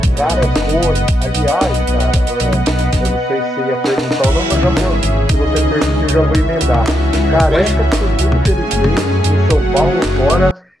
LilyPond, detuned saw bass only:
\new Staff \with { instrumentName = "Detuned saw bass" } { \clef bass \time 4/4 \key cis \minor \tempo 4 = 114 b,,8 b,,8 fis,,8 fis,,8 b,,8 b,,8 b,,8 b,,8 | b,,8 b,,8 b,,8 b,,8 r2 | cis,8 cis,8 gis,,8 gis,,8 cis,8 cis,8 cis,8 cis,8 | cis,8 cis,8 cis,8 cis,8 cis,8 cis,8 gis,,8 cis,8 |
fis,,8 fis,,8 fis,8 fis,8 fis,,8 fis,,8 fis,,8 fis,,8 | }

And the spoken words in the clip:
Carecone. Aliás, cara, é, eu não sei se você ia perguntar ou não, mas já vou, se você me permitir, eu já vou emendar. Careca por tudo que ele fez no São Paulo, fora,